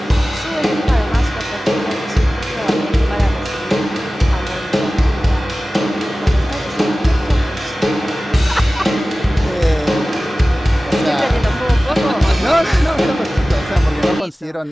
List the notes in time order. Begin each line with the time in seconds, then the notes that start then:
0.10 kick, crash
0.37 ride
0.51 snare
0.63 snare, ride
0.88 kick, ride
1.14 kick, ride
1.40 ride
1.66 snare, ride
1.80 snare
1.91 ride
2.17 kick, ride
2.42 ride
2.57 snare
2.68 snare, ride
2.94 kick, ride
3.20 kick, ride
3.45 ride
3.70 snare, ride
3.84 snare
3.96 ride
4.20 kick, ride
4.46 ride
4.73 snare, ride
4.98 kick, ride
5.24 kick, ride
5.50 ride
5.74 snare, ride
5.89 snare
6.01 ride
6.27 kick, ride
6.52 ride
6.67 snare
6.79 snare, ride
7.04 kick, ride
7.30 kick, ride
7.57 ride
7.82 snare, ride
7.96 snare
8.08 ride
8.34 kick, crash
8.59 kick, ride
8.85 snare, ride
9.11 ride
9.24 kick
9.37 kick, ride
9.62 kick, ride
9.87 snare, ride
10.13 ride
10.39 kick, ride
10.65 kick, ride
10.92 snare, ride
11.18 ride
11.31 kick
11.43 kick, ride
11.69 kick, ride
11.96 snare, ride
12.21 kick, crash
12.73 kick, ride
12.98 snare, ride
13.25 ride
13.37 kick
13.50 kick, ride
13.76 kick, ride
14.03 snare, ride